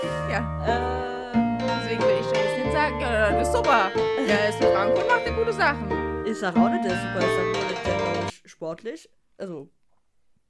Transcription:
Already playing: A#3 D5
0.03 D#2 D#3
0.67 D#4 G4 A#4
1.34 A#1 A#3
1.60 C4
1.68 A#3
1.98 D#3 C4 G4 A#4
2.34 D4
2.64 D2 D3
3.30 D4 F4 A4
3.64 A#3
3.95 A1 A3 A4
4.28 A1 A#3
4.60 C4 D4 F4 A4
4.96 A#3
5.00 A3
5.09 A#3
5.26 D#2 D#3
5.90 D#4 G4 A#4
6.55 A#1 A#3
6.88 A#1 G3
7.20 A3 D#4 G4
7.54 A#3
7.61 A#3
7.69 A#3
7.76 A#3
7.85 G2 G3 A#3
7.91 A#3
7.99 A#3
8.06 A#3
8.14 A#3
8.21 A#3

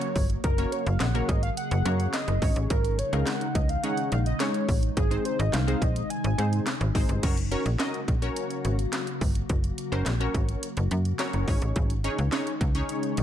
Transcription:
Already playing: C#3 F#3 A#3 C#4 F#4 A#4 C#5
0.01 closed hi-hat
0.16 G1, kick, open hi-hat
0.30 closed hi-hat
0.44 F#1 G#4 A#4, kick, closed hi-hat
0.58 A#3 C#4 F#4 A#4 C#5, closed hi-hat
0.72 C#5, closed hi-hat
0.86 F#1 F5, closed hi-hat
1.00 A#1 F#5, snare, clap, closed hi-hat
1.14 A#3 C#4 F#4 A#4 C#5, closed hi-hat
1.29 G#1 D#5, kick, closed hi-hat
1.43 F5, closed hi-hat
1.57 F#5, closed hi-hat
1.71 F#1, closed hi-hat
1.85 F#2 A#3 C#4 F#4 A#4 C#5, closed hi-hat
2.00 closed hi-hat
2.13 D#5, snare, clap, closed hi-hat
2.28 F#1, closed hi-hat
2.42 G#1 C#3 D#3 G#3 C#4 D#4 G#4 C#5, kick, open hi-hat
2.56 A1, closed hi-hat
2.70 G#1 A#4, kick, closed hi-hat
2.85 closed hi-hat
2.99 C#5, closed hi-hat
3.12 C#2 G#3 C#4 D#4 G#4 A#4 F5, closed hi-hat
3.26 F#5, snare, clap, closed hi-hat
3.41 closed hi-hat
3.55 C#2 D#5, kick, closed hi-hat
3.69 F5, closed hi-hat
3.83 G#3 C#4 D#4 G#4 C#5 F#5, closed hi-hat
3.97 closed hi-hat
4.12 A#1 F5, closed hi-hat
4.26 D#5, closed hi-hat
4.40 G#3 C#4 D#4 G#4 C#5, snare, clap, closed hi-hat
4.54 closed hi-hat
4.69 A1, kick, open hi-hat
4.83 closed hi-hat
4.97 G#1 C3 G#4, kick, closed hi-hat
5.11 G#3 C4 D#4 G#4 C5, closed hi-hat
5.25 C5, closed hi-hat
5.39 G#1 D#5, closed hi-hat
5.53 C2 F5, snare, clap, closed hi-hat
5.67 G#3 C4 D#4 G#4 C5, closed hi-hat
5.82 A#1 D#5, kick, closed hi-hat
5.96 closed hi-hat
6.10 G#5, closed hi-hat
6.24 G#1, closed hi-hat
6.38 G#2 G#3 C4 D#4 G#4 C5, closed hi-hat
6.53 closed hi-hat
6.67 snare, clap, closed hi-hat
6.81 G#1, closed hi-hat
6.95 G#1 G#3 C4 D#4 G#4 C5, kick, open hi-hat
7.09 G1, closed hi-hat
7.23 F#1 C#3 F#3 A#3 C#4 F#4 A#4 C#5, kick, closed hi-hat, crash
7.37 closed hi-hat
7.51 C#4 F#4 A#4 C#5, closed hi-hat
7.66 A#1, closed hi-hat
7.79 C#4 F#4 A#4 D#5, snare, clap, closed hi-hat
7.94 closed hi-hat
8.08 A#1, kick, closed hi-hat
8.22 C#4 F#4 A#4 C#5, closed hi-hat
8.36 closed hi-hat
8.50 closed hi-hat
8.65 G#1, closed hi-hat
8.79 closed hi-hat
8.93 snare, clap, closed hi-hat
9.07 closed hi-hat
9.21 G1, kick, open hi-hat
9.35 closed hi-hat
9.49 F#1, kick, closed hi-hat
9.64 closed hi-hat
9.78 closed hi-hat
9.92 F#1 C#4 F#4 A#4 C5, closed hi-hat
10.06 A#1, snare, clap, closed hi-hat
10.20 C#4 F#4 A#4 C#5, closed hi-hat
10.34 G#1, kick, closed hi-hat
10.49 closed hi-hat
10.63 closed hi-hat
10.77 F#1, closed hi-hat
10.91 F#2, closed hi-hat
11.05 closed hi-hat
11.19 C#4 F#4 A#4 C#5, snare, clap, closed hi-hat
11.33 F#1, closed hi-hat
11.48 G#1 C#3 D#3 G#3 C#4 D#4 G#4 C#5, kick, open hi-hat
11.62 A1, closed hi-hat
11.76 G#1, kick, closed hi-hat
11.90 closed hi-hat
12.04 C#4 D#4 G#4 C#5, closed hi-hat
12.18 C#2, closed hi-hat
12.32 C#4 D#4 G#4 C#5, snare, clap, closed hi-hat
12.47 closed hi-hat
12.61 C#2, kick, closed hi-hat
12.75 C#4 D#4 G#4 C#5, closed hi-hat
12.89 closed hi-hat
13.03 closed hi-hat
13.17 A#1, closed hi-hat

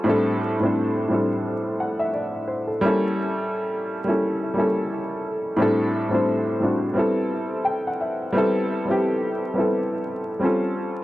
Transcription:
0.04 A2 G3 C4 D4
0.08 E4 A4
0.60 A2 G3 C4 D4
0.64 E4 C5
1.08 A2 G3 C4 D4
1.13 E4 A4
1.80 F#5
1.99 E5
2.13 D5
2.48 C5
2.67 A4
2.81 G3 A#3 C#4
2.85 E4 A4
4.04 G3 A#3 C#4
4.08 E4 A4
4.54 G3 A#3 C#4
4.58 E4 A4
5.56 A2 G3 C4 D4
5.61 E4 A4
6.09 A2 G3 C4 D4
6.13 E4 C5
6.60 A2 G3 C4 D4 E4
6.65 F#4
6.94 G3 B3 C4
6.98 E4 A4
7.65 G5
7.87 F#5
8.01 E5
8.33 G3 B3 C4
8.37 E4 A4
8.85 G3 B3 C4
8.89 E4 G4
9.54 G3 B3 C4
9.58 E4 A4
10.40 G3 C4 C#4
10.44 F4 A4

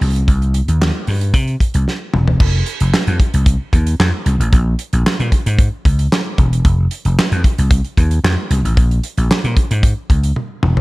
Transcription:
0.01 C2, open hi-hat
0.16 closed hi-hat
0.28 C2, kick, closed hi-hat
0.42 closed hi-hat
0.54 closed hi-hat
0.68 D#2, closed hi-hat
0.82 snare, clap
1.07 G2, open hi-hat
1.21 closed hi-hat
1.34 C3, kick, closed hi-hat
1.47 closed hi-hat
1.60 kick, closed hi-hat
1.74 C2, closed hi-hat
1.88 snare
2.13 E1, mid tom
2.28 floor tom
2.40 F1, kick, crash
2.66 closed hi-hat
2.80 F1, closed hi-hat
2.93 muted slap bass stroke, snare, clap
3.07 F2, closed hi-hat
3.20 kick, closed hi-hat
3.34 C2, closed hi-hat
3.46 kick, closed hi-hat
3.73 D#2, kick, closed hi-hat
3.87 closed hi-hat
4.00 F2, snare, clap
4.26 C2, closed hi-hat
4.40 A1, closed hi-hat
4.52 A#1, kick, closed hi-hat
4.79 closed hi-hat
4.93 A#1, closed hi-hat
5.06 snare, clap
5.20 A#2, closed hi-hat
5.32 kick, closed hi-hat
5.46 G#2, closed hi-hat
5.59 kick, closed hi-hat
5.85 C#2, kick, closed hi-hat
5.99 closed hi-hat
6.12 snare, clap
6.38 E1, kick, closed hi-hat
6.53 closed hi-hat
6.65 F1, kick, closed hi-hat
6.91 closed hi-hat
7.05 F1, closed hi-hat
7.19 snare, clap
7.32 F2, closed hi-hat
7.44 kick, closed hi-hat
7.58 C2, closed hi-hat
7.71 kick, closed hi-hat
7.84 closed hi-hat
7.97 D#2, kick, closed hi-hat
8.11 closed hi-hat
8.24 F2, snare, clap
8.50 C2, closed hi-hat
8.65 A1, closed hi-hat
8.77 A#1, kick, closed hi-hat
8.91 closed hi-hat
9.04 closed hi-hat
9.17 A#1, closed hi-hat
9.30 muted slap bass stroke, snare, clap
9.44 A#2, closed hi-hat
9.57 kick, closed hi-hat
9.71 G#2, closed hi-hat
9.83 kick, closed hi-hat
10.10 C#2, kick, closed hi-hat
10.23 closed hi-hat
10.36 high tom
10.63 E1, mid tom
10.77 floor tom

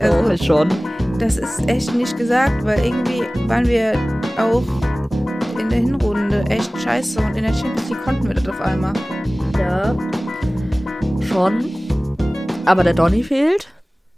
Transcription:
Already playing: F3 G#3 B3 D#4
0.11 C#2 D#4 F4 B4, kick, closed hi-hat, shaker
0.25 muted clean electric guitar stroke, shaker
0.40 C#2 F3 G#3 B3 C#4, muted clean electric guitar stroke, closed hi-hat, shaker
0.48 D#4
0.55 D#4 F4 B4, shaker
0.70 muted clean electric guitar stroke, snare, clap, closed hi-hat, shaker
0.84 D#4 F4 B4, shaker
0.99 B1 F3 G#3 B3 D#4, muted clean electric guitar stroke, kick, closed hi-hat, shaker
1.14 muted clean electric guitar stroke, shaker
1.28 muted clean electric guitar stroke, kick, closed hi-hat, shaker
1.43 D#4 F4 B4, shaker
1.58 C#2 F3 G#3 B3 D#4, muted clean electric guitar stroke, closed hi-hat
1.73 muted clean electric guitar stroke, shaker
1.88 muted clean electric guitar stroke, snare, clap, closed hi-hat, shaker
2.02 F3 G#3 B3 C#4 D#4 F4 B4, shaker
2.10 D#4
2.17 muted clean electric guitar stroke, open hi-hat, shaker
2.31 muted clean electric guitar stroke, shaker
2.46 C#2 D#4 F4 B4, kick, closed hi-hat, shaker
2.60 muted clean electric guitar stroke, shaker
2.75 C#2 F3 G#3 B3 F4 F5, muted clean electric guitar stroke, kick, closed hi-hat, shaker
2.90 C#4 D#4 F4 B4 C#5, shaker
3.05 snare, clap, closed hi-hat, shaker
3.19 B3 D#4 F4 B4, shaker
3.34 B1 F3 G#3 B3 C#4 F4 C#5, muted clean electric guitar stroke, closed hi-hat, shaker
3.48 muted clean electric guitar stroke, shaker
3.64 muted clean electric guitar stroke, kick, closed hi-hat, shaker
3.79 muted clean electric guitar stroke, shaker
3.93 C#2 F3 G#3 B3 D#4 F4 B4, closed hi-hat
4.08 D#4 F4 B4, shaker
4.23 C#4 C#5, snare, clap, closed hi-hat, shaker
4.37 F3 G#3 B3 D#4 F4 B4, shaker
4.52 B1, muted clean electric guitar stroke, open hi-hat, shaker
4.67 C2, muted clean electric guitar stroke, shaker
4.82 C#2 D#4 F4 B4, kick, closed hi-hat, shaker
4.96 muted clean electric guitar stroke, shaker
5.11 C#2 F3 G#3 B3 D#4, muted clean electric guitar stroke, closed hi-hat, shaker
5.26 D#4 F4 B4, shaker
5.41 snare, clap, closed hi-hat, shaker
5.55 D#4 F4 B4, shaker
5.69 B1 F3 G#3 B3 F4, muted clean electric guitar stroke, kick, closed hi-hat, shaker
5.85 muted clean electric guitar stroke, shaker
5.99 muted clean electric guitar stroke, kick, closed hi-hat, shaker
6.14 D#4 F4 B4, shaker
6.29 C#2 F3 G#3 B3 F4, muted clean electric guitar stroke, closed hi-hat
6.43 muted clean electric guitar stroke, shaker
6.58 muted clean electric guitar stroke, snare, clap, closed hi-hat, shaker
6.73 F3 G#3 B3 D#4 F4 B4, shaker
6.88 open hi-hat, shaker
7.03 muted clean electric guitar stroke, shaker
7.17 C#2 D#4 F4 B4, kick, closed hi-hat, shaker
7.32 muted clean electric guitar stroke, shaker
7.47 C#2 F3 G#3 B3 D#4 F4 F5, muted clean electric guitar stroke, kick, closed hi-hat, shaker
7.62 C#4 D#4 F4 B4 C#5, shaker
7.76 muted clean electric guitar stroke, snare, clap, closed hi-hat, shaker
7.91 B3 D#4 F4 B4, shaker
8.06 B1 F3 G#3 B3 C#4 C#5, closed hi-hat, shaker
8.21 muted clean electric guitar stroke, shaker
8.36 muted clean electric guitar stroke, kick, closed hi-hat, shaker
8.50 D#4 F4 B4, shaker
8.65 C#2 F3 G#3 B3 D#4 B4, muted clean electric guitar stroke, closed hi-hat
8.80 muted clean electric guitar stroke, shaker
8.95 C#4 C#5, muted clean electric guitar stroke, snare, clap, closed hi-hat, shaker
9.09 F3 G#3 B3 D#4 F4 B4, shaker
9.24 B1, muted clean electric guitar stroke, open hi-hat, shaker
9.39 C2, muted clean electric guitar stroke, shaker
9.54 C#2 D#4 F4 B4, kick, closed hi-hat, shaker
9.68 muted clean electric guitar stroke, shaker
9.83 C#2 F3 G#3 B3 D#4, muted clean electric guitar stroke, closed hi-hat, shaker
9.97 D#4 F4 B4, shaker
10.12 muted clean electric guitar stroke, snare, clap, closed hi-hat, shaker
10.27 D#4 F4 B4, shaker
10.41 B1 F3 G#3 B3 D#4, muted clean electric guitar stroke, kick, closed hi-hat, shaker
10.57 muted clean electric guitar stroke, shaker
10.72 muted clean electric guitar stroke, kick, closed hi-hat, shaker
10.86 D#4 F4 B4, shaker
11.00 C#2 F3 G#3 B3 D#4, muted clean electric guitar stroke, closed hi-hat
11.16 muted clean electric guitar stroke, shaker
11.30 muted clean electric guitar stroke, snare, clap, closed hi-hat, shaker
11.44 F3 G#3 B3 D#4 F4 B4, shaker
11.59 muted clean electric guitar stroke, open hi-hat, shaker
11.75 muted clean electric guitar stroke, shaker
11.89 C#2, kick, closed hi-hat, shaker
12.04 shaker
12.18 C#2 F3 G#3 B3 D#4 F4 F5, kick, closed hi-hat, shaker
12.34 C#4 C#5, shaker
12.48 snare, clap, closed hi-hat, shaker
12.64 B3 B4, shaker
12.77 B1 F3 G#3 B3 C#4 D#4 C#5, closed hi-hat, shaker
12.93 shaker
13.08 kick, closed hi-hat, shaker
13.23 shaker

